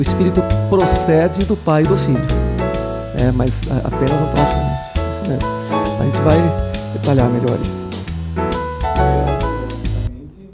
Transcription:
0.06 0.49 F#2 medium
0.06 0.32 F#3 medium
0.06 0.33 B3 medium
0.06 0.33 E4 medium
0.06 0.33 A4 medium
0.06 ride medium
0.35 0.78 E4 medium
0.35 0.78 A4 soft
0.35 0.78 C#5 medium
0.35 0.78 E5 medium
0.35 kick soft
0.50 0.78 G#2 medium
0.50 hi-hat pedal medium
0.50 ride medium
0.79 0.94 F#3 medium
0.79 0.94 B3 medium
0.79 0.95 E4 medium
0.79 1.37 F#4 medium
0.79 1.37 A4 medium
0.79 0.95 B4 medium
0.79 1.37 C#5 medium
0.79 1.37 F#5 medium
0.79 muted upright bass stroke soft
0.79 ride soft
0.95 1.38 E2 medium
0.95 ride medium
1.39 1.83 D#2 medium
1.39 hi-hat pedal medium
1.39 ride medium
1.69 ride soft
1.83 2.27 C#2 medium
1.83 2.10 F#3 medium
1.83 2.11 B3 medium
1.83 2.11 E4 medium
1.83 2.11 A4 medium
1.83 ride medium
2.15 2.28 D#4 medium
2.15 2.56 D#5 medium
2.28 2.72 B1 medium
2.28 2.55 F3 medium
2.28 2.55 A#3 soft
2.28 2.56 D#4 medium
2.28 2.56 G#4 medium
2.28 hi-hat pedal medium
2.28 ride medium
2.58 2.97 F#3 medium
2.58 2.97 B3 soft
2.58 2.97 E4 medium
2.58 2.97 A4 medium
2.58 3.15 C#5 medium
2.58 3.15 E5 medium
2.58 ride soft
2.73 3.17 A1 medium
2.73 ride medium
3.17 3.61 G#1 medium
3.17 hi-hat pedal medium
3.17 ride medium
3.47 ride soft
3.62 4.05 A1 medium
3.62 ride medium
3.91 4.05 F#3 medium
3.91 4.06 B3 medium
3.91 4.06 E4 medium
3.91 4.06 A4 medium
4.07 4.50 B1 medium
4.07 4.37 G#4 medium
4.07 4.37 C#5 medium
4.07 4.36 E5 medium
4.07 4.37 G#5 medium
4.07 hi-hat pedal medium
4.07 ride medium
4.35 4.50 F#3 medium
4.35 4.50 B3 medium
4.35 4.50 E4 medium
4.35 4.50 A4 medium
4.35 4.93 E5 medium
4.35 4.93 F#5 medium
4.35 4.92 A5 loud
4.35 snare soft
4.35 ride soft
4.51 4.78 C#2 medium
4.51 ride medium
4.80 muted upright bass stroke soft
4.95 5.39 E2 medium
4.95 5.66 E4 soft
4.95 5.66 A4 medium
4.95 5.66 C#5 medium
4.95 5.66 E5 medium
4.95 hi-hat pedal medium
4.95 ride medium
5.25 ride soft
5.40 5.83 A2 medium
5.40 5.70 B4 medium
5.40 5.69 B5 medium
5.40 ride medium
5.69 5.83 E3 medium
5.69 5.83 A3 medium
5.69 5.84 D#4 medium
5.69 5.84 G#4 medium
5.69 6.27 C#5 medium
5.69 6.27 A5 medium
5.69 6.27 C#6 medium
5.73 6.27 G#5 medium
5.84 6.27 G#2 medium
5.84 hi-hat pedal medium
5.84 ride medium
6.13 6.28 F#3 medium
6.13 6.28 B3 medium
6.13 6.28 E4 medium
6.13 6.28 A4 medium
6.13 ride soft
6.28 6.72 F#2 medium
6.28 7.00 G#5 medium
6.28 snare soft
6.28 ride medium
6.33 7.00 G#4 medium
6.33 7.01 C#5 medium
6.33 7.00 E5 medium
6.59 kick medium
6.73 7.17 G#2 medium
6.73 hi-hat pedal medium
6.73 ride medium
7.03 snare medium
7.03 ride soft
7.18 7.61 A2 medium
7.18 7.86 F#3 medium
7.18 7.86 B3 medium
7.18 7.86 E4 medium
7.18 7.86 A4 medium
7.18 ride medium
7.47 ride medium
7.63 8.06 F#2 medium
7.63 hi-hat pedal medium
7.92 snare soft
7.92 ride soft
8.07 8.50 E2 medium
8.07 ride medium
8.36 8.50 F#3 medium
8.36 8.50 B3 medium
8.36 8.51 E4 medium
8.36 8.51 A4 medium
8.51 8.94 D#2 medium
8.51 8.81 B4 medium
8.51 8.81 B5 medium
8.51 hi-hat pedal medium
8.51 ride medium
8.80 8.96 A4 medium
8.80 8.97 E5 medium
8.80 8.97 F#5 medium
8.80 8.97 A5 medium
8.80 kick medium
8.80 ride soft
8.95 9.39 C#2 medium
8.95 9.22 F#3 medium
8.95 9.22 B3 medium
8.95 9.22 E4 medium
8.95 9.23 A4 medium
8.95 9.25 F#5 medium
8.95 ride medium
9.00 9.26 F#4 medium
9.00 9.26 C#5 medium
9.27 9.41 G#4 medium
9.27 9.41 C#5 medium
9.27 9.41 E5 medium
9.27 9.41 G#5 medium
9.40 9.83 A1 medium
9.40 9.70 B4 medium
9.40 9.70 B5 medium
9.40 hi-hat pedal soft
9.40 ride medium
9.70 ride soft
9.84 10.07 G#1 medium
9.84 ride medium

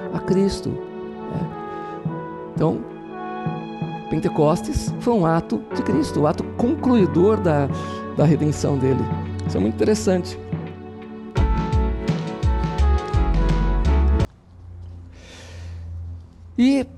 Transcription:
0.06 5.69 E3 medium
0.06 5.68 F#3 medium
0.06 11.33 A3 medium
0.06 5.70 A3 medium
0.06 5.69 F#4 medium
0.06 2.88 F#4 medium
0.06 0.58 A4 medium
0.06 closed hi-hat medium
0.11 5.70 E5 medium
0.29 snare soft
0.43 closed hi-hat medium
0.78 closed hi-hat medium
0.98 closed hi-hat soft
1.13 1.46 A4 medium
1.13 closed hi-hat medium
1.34 snare soft
1.49 1.99 G#4 medium
1.49 closed hi-hat medium
1.69 closed hi-hat soft
1.84 closed hi-hat medium
2.05 2.51 B4 medium
2.05 snare soft
2.20 closed hi-hat medium
2.55 snare soft
2.55 closed hi-hat medium
2.90 5.70 G#5 medium
2.90 closed hi-hat medium
3.11 3.57 F#4 medium
3.25 closed hi-hat medium
3.46 snare soft
3.60 closed hi-hat medium
3.81 snare soft
3.96 closed hi-hat medium
4.31 closed hi-hat medium
4.66 closed hi-hat medium
4.87 snare soft
5.02 closed hi-hat medium
5.37 closed hi-hat medium
5.71 11.33 F#2 medium
5.71 11.33 D3 medium
5.71 11.33 F#3 medium
5.71 11.33 F#4 medium
5.71 11.34 F#4 medium
5.71 11.34 A4 medium
5.71 6.22 B4 medium
5.71 closed hi-hat medium
5.76 11.35 D4 medium
5.93 snare soft
6.07 closed hi-hat medium
6.43 closed hi-hat medium
6.63 closed hi-hat soft
6.78 7.11 B4 medium
6.78 closed hi-hat medium
6.99 snare soft
7.14 7.64 A4 medium
7.14 closed hi-hat medium
7.33 closed hi-hat soft
7.49 closed hi-hat medium
7.70 8.16 C#5 medium
7.70 snare soft
7.84 closed hi-hat medium
8.19 snare soft
8.19 closed hi-hat medium
8.55 closed hi-hat medium
8.77 9.22 A4 medium
8.90 closed hi-hat medium
9.11 snare soft
9.26 closed hi-hat medium
9.46 snare soft
9.61 closed hi-hat medium
9.97 closed hi-hat medium
10.32 closed hi-hat medium
10.52 snare soft
10.67 closed hi-hat medium
11.02 closed hi-hat medium
11.36 11.55 F#1 loud
11.36 14.25 E3 medium
11.36 13.09 F#3 medium
11.36 14.25 A3 medium
11.36 13.10 C#4 medium
11.36 13.11 E4 medium
11.36 14.25 F#4 medium
11.36 14.17 F#4 medium
11.36 11.87 A4 loud
11.36 kick loud
11.36 closed hi-hat medium
11.40 13.11 A3 loud
11.58 snare soft
11.72 kick medium
11.72 closed hi-hat medium
12.08 snare loud
12.08 closed hi-hat medium
12.27 closed hi-hat soft
12.43 12.76 A4 medium
12.43 kick loud
12.43 closed hi-hat medium
12.64 snare medium
12.78 12.96 C#2 medium
12.78 13.28 G#4 loud
12.78 closed hi-hat medium
12.98 closed hi-hat soft
13.13 13.81 F#1 medium
13.13 13.25 F#3 medium
13.13 13.25 C#4 medium
13.13 13.25 E4 medium
13.13 13.26 G#4 medium
13.13 kick medium
13.13 closed hi-hat medium
13.34 13.81 B4 loud
13.34 snare soft
13.49 snare loud
13.49 closed hi-hat medium
13.84 14.16 C#2 medium
13.84 14.16 F#3 medium
13.84 14.17 C#4 medium
13.84 14.17 E4 medium
13.84 14.17 A4 medium
13.84 snare soft
13.84 closed hi-hat medium
14.19 14.25 F#1 loud
14.19 14.25 F#3 loud
14.19 14.25 C#4 medium
14.19 14.25 E4 medium
14.19 kick loud
14.19 closed hi-hat loud

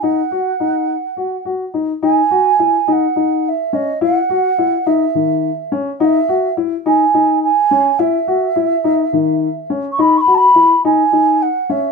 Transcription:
0.03 0.20 D#4 medium
0.03 1.45 F#5 medium
0.31 0.48 F#4 medium
0.60 0.93 D#4 medium
1.17 1.33 F#4 medium
1.45 1.62 F#4 medium
1.74 1.90 D#4 medium
2.03 2.19 D#4 medium
2.03 2.88 G#5 loud
2.31 2.47 F#4 medium
2.59 2.76 E4 medium
2.88 3.04 D#4 medium
2.88 2.93 G#5 medium
2.92 3.45 F#5 medium
3.16 3.49 D#4 medium
3.45 3.76 E5 medium
3.45 3.50 F#5 medium
3.73 3.89 C#4 medium
3.73 4.02 D#5 medium
4.01 4.18 E4 medium
4.01 4.88 F#5 medium
4.30 4.46 F#4 medium
4.58 4.75 E4 medium
4.86 5.03 D#4 medium
4.86 5.72 E5 medium
5.15 5.48 D#3 medium
5.72 5.88 C#4 medium
6.00 6.17 D#4 medium
6.00 6.05 F#5 medium
6.04 6.53 E5 medium
6.29 6.45 F#4 medium
6.57 6.74 E4 medium
6.86 7.02 D#4 medium
6.86 7.39 G#5 loud
7.14 7.47 D#4 medium
7.43 8.01 G#5 medium
7.71 7.88 C#4 medium
7.99 8.16 E4 medium
7.99 9.70 E5 medium
8.28 8.44 F#4 medium
8.56 8.73 E4 medium
8.84 9.01 D#4 medium
9.13 9.46 D#3 medium
9.70 9.87 C#4 medium
9.92 10.02 C#6 medium
9.99 10.15 D#4 medium
9.99 10.18 B5 loud
10.17 10.35 B5 loud
10.17 10.22 C#6 medium
10.27 10.44 F#4 medium
10.34 10.39 A5 medium
10.34 10.84 B5 loud
10.55 10.72 E4 medium
10.85 11.01 D#4 medium
10.85 11.44 G#5 loud
11.13 11.46 D#4 medium
11.42 11.71 F#5 medium
11.69 11.86 C#4 medium
11.69 11.92 E5 medium

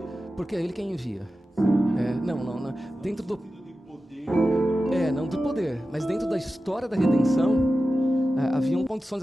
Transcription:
0.00 1.56 D2 medium
0.00 1.57 F3 medium
0.00 1.58 A3 medium
0.00 1.59 C4 medium
0.00 1.60 E4 medium
1.58 4.26 C2 medium
1.58 4.27 D#3 medium
1.62 4.28 G3 medium
1.62 4.29 A#3 medium
1.66 4.30 D4 medium
4.27 6.95 D2 medium
4.27 6.96 F3 medium
4.32 6.98 A3 medium
4.32 4.84 A3 loud
4.32 6.99 C4 medium
4.32 4.84 A4 medium
4.36 7.00 E4 medium
4.86 4.98 C4 medium
4.86 4.98 C5 medium
5.32 5.51 D4 medium
5.32 5.51 D5 medium
6.00 6.31 E4 medium
6.00 6.31 E5 medium
6.97 8.87 C2 medium
6.97 8.87 D#3 medium
7.01 8.87 G3 medium
7.01 8.87 A#3 medium
7.01 8.87 C4 loud
7.01 8.87 C5 medium
7.05 8.87 D4 medium

